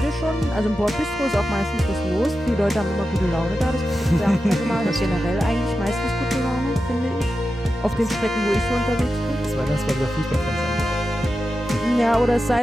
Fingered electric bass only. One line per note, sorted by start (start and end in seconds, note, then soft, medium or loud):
0.00 1.30 A#1 loud
1.34 1.76 D2 medium
1.79 2.43 D#2 medium
2.47 3.11 D#2 medium
3.15 3.57 A#1 medium
3.60 4.92 D#2 loud
4.96 5.38 G#1 medium
5.41 6.05 A#1 medium
6.08 6.72 A#1 medium
6.76 7.17 F2 medium
7.21 8.51 A#1 loud
8.55 8.96 G1 medium
8.99 9.62 G#1 loud
9.66 10.30 G#1 medium
10.33 10.75 D#2 loud
10.78 12.10 G#1 loud
12.14 12.56 G#1 medium